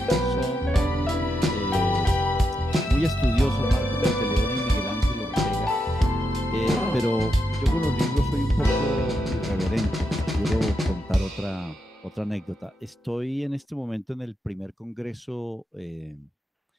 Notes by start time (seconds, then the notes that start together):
Already playing: E3 G3 A3 B3 C4 G4 B4 C5 G5
0.08 B1 B3 B4, snare, closed hi-hat
0.42 closed hi-hat
0.62 D#1
0.67 C#5
0.74 E1 D3 G3 B3 D4 B4 D5 B5, kick, closed hi-hat
1.06 E4 E5, closed hi-hat
1.42 snare, closed hi-hat
1.72 G1 G4 G5, closed hi-hat
1.94 snare
2.05 F1 G4 G5, kick, closed hi-hat
2.40 kick, closed hi-hat
2.58 E1
2.72 E5 E6, snare, closed hi-hat
2.90 B1, kick, closed hi-hat
3.05 F#1, closed hi-hat
3.24 kick
3.37 G1 F3 A3 B3 D5 D6, kick, closed hi-hat
3.63 B4
3.69 C4 C5, kick, closed hi-hat
4.03 B3 B4, snare, closed hi-hat
4.36 F1, kick, closed hi-hat
4.56 snare
4.68 D4 D5, kick, closed hi-hat
5.02 kick, closed hi-hat
5.34 A1 G4 B4 G5 B5, snare, closed hi-hat
5.53 closed hi-hat
5.67 A4 A5, open hi-hat
5.87 E1
6.01 F1 B2 E3 G3 A3 C5 C6, kick, closed hi-hat
6.35 closed hi-hat
6.68 snare, closed hi-hat
7.00 muted fingered electric bass stroke, closed hi-hat
7.19 A1, snare
7.33 G1, kick, closed hi-hat
7.52 snare
7.66 E3 G3 A3 B3 B4 B5, kick, closed hi-hat
7.83 F1, closed hi-hat
7.99 snare, closed hi-hat
8.16 C2, kick, closed hi-hat
8.32 G#1, open hi-hat
8.50 kick
8.59 A3 C4
8.65 A1 E4 G4 E5 B5, kick, crash
8.70 B4
8.98 floor tom
9.09 snare
9.16 floor tom
9.26 snare
9.32 floor tom
9.43 snare
9.50 floor tom
9.59 snare
9.66 floor tom
9.77 snare
9.84 floor tom
9.93 snare
10.00 floor tom
10.11 snare
10.19 floor tom
10.27 snare
10.35 floor tom
10.45 snare
10.52 floor tom
10.61 snare
10.68 floor tom
10.79 snare
10.86 floor tom
11.14 kick, crash